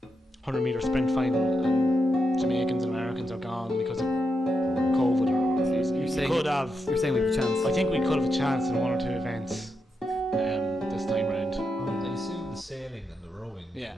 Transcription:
0.03 0.77 D2 medium
0.54 2.13 A4 soft
0.83 1.56 D2 medium
0.83 1.64 C4 medium
1.33 2.42 F#3 soft
1.63 2.36 D2 medium
1.63 3.23 C4 medium
2.14 3.69 F#4 soft
2.40 3.14 D2 medium
2.40 4.46 F#3 soft
3.20 3.94 D2 medium
3.70 5.26 A4 soft
3.97 4.72 D2 medium
3.97 4.77 C4 medium
4.46 5.57 F#3 medium
4.76 5.51 D2 medium
4.76 6.33 C4 medium
5.26 6.33 F#4 soft
5.57 6.31 D2 medium
5.57 7.63 F#3 soft
6.36 7.10 D2 medium
6.87 8.43 A4 soft
7.14 7.88 D2 medium
7.14 7.41 A3 medium
7.41 7.94 C4 soft
7.64 8.73 F#3 soft
7.94 8.67 D2 medium
7.94 9.49 C4 medium
8.44 9.49 F#4 soft
8.74 9.47 D2 medium
8.74 9.53 F#3 soft
9.50 10.25 A2 medium
10.02 11.58 F#4 soft
10.32 11.05 A2 medium
10.32 11.07 C#4 medium
10.81 11.86 G3 soft
11.08 11.82 A2 medium
11.08 12.62 C#4 medium
11.58 12.62 E4 soft
11.87 12.61 A2 medium
11.87 12.62 G3 medium

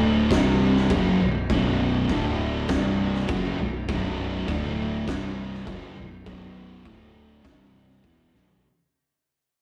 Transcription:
0.00 0.27 D1 medium
0.00 0.30 D2 medium
0.00 0.30 A2 loud
0.00 0.31 D3 loud
0.30 0.87 C1 medium
0.30 0.90 C2 loud
0.30 0.90 G2 loud
0.30 0.90 C3 loud
0.30 kick loud
0.30 snare loud
0.30 crash medium
0.76 snare soft
0.90 1.19 F#1 loud
0.90 1.20 F#2 medium
0.90 1.20 C#3 loud
0.90 1.21 F#3 loud
0.90 kick loud
0.90 crash medium
1.21 1.49 B0 medium
1.21 1.46 B1 medium
1.21 1.46 F#2 medium
1.50 2.06 B0 loud
1.50 2.10 B1 loud
1.50 2.10 F#2 loud
1.50 2.10 B2 loud
1.50 kick loud
1.50 crash medium
2.09 2.66 D1 medium
2.09 2.69 D2 medium
2.09 2.69 A2 loud
2.09 2.70 D3 loud
2.09 kick loud
2.09 crash medium
2.68 3.25 C1 medium
2.68 3.28 C2 loud
2.68 3.29 G2 loud
2.68 3.29 C3 loud
2.68 kick loud
2.68 snare loud
2.68 crash medium
3.15 snare soft
3.28 3.57 F#1 medium
3.28 3.58 F#2 medium
3.28 3.59 C#3 loud
3.28 3.59 F#3 loud
3.28 kick loud
3.28 crash medium
3.59 3.87 B0 medium
3.59 3.83 B1 medium
3.59 3.83 F#2 medium
3.88 4.44 B0 loud
3.88 4.47 B1 loud
3.88 4.48 F#2 loud
3.88 4.48 B2 loud
3.88 kick loud
3.88 crash medium
4.48 5.04 D1 loud
4.48 5.07 D2 medium
4.48 5.07 A2 loud
4.48 5.07 D3 loud
4.48 kick loud
4.48 crash medium
5.07 5.63 C1 medium
5.07 5.66 C2 loud
5.07 5.66 G2 loud
5.07 5.66 C3 loud
5.07 kick loud
5.07 snare loud
5.07 crash medium
5.54 snare soft
5.67 5.94 F#1 medium
5.67 5.96 F#2 loud
5.67 5.96 C#3 loud
5.67 5.96 F#3 loud
5.67 kick loud
5.67 crash medium
5.97 6.25 B0 medium
5.97 6.20 B1 medium
5.97 6.20 F#2 medium
6.24 6.82 B0 medium
6.24 6.84 B1 loud
6.24 6.84 F#2 loud
6.24 6.84 B2 loud
6.24 kick loud
6.24 crash medium
6.85 7.41 D1 medium
6.85 7.43 D2 loud
6.85 7.44 A2 loud
6.85 7.45 D3 loud
6.85 kick loud
6.85 crash medium
7.44 8.00 C1 medium
7.44 8.02 C2 loud
7.44 8.03 G2 loud
7.44 8.03 C3 loud
7.44 kick loud
7.44 snare loud
7.44 crash medium
7.90 snare soft
8.03 8.32 E1 medium
8.03 8.32 E2 medium
8.03 8.33 B2 medium
8.03 8.33 E3 loud
8.03 kick loud
8.03 crash medium
8.32 8.62 B0 loud
8.32 8.62 B1 medium
8.32 8.62 F#2 medium
8.32 8.63 B2 medium
8.32 snare medium
8.48 floor tom loud

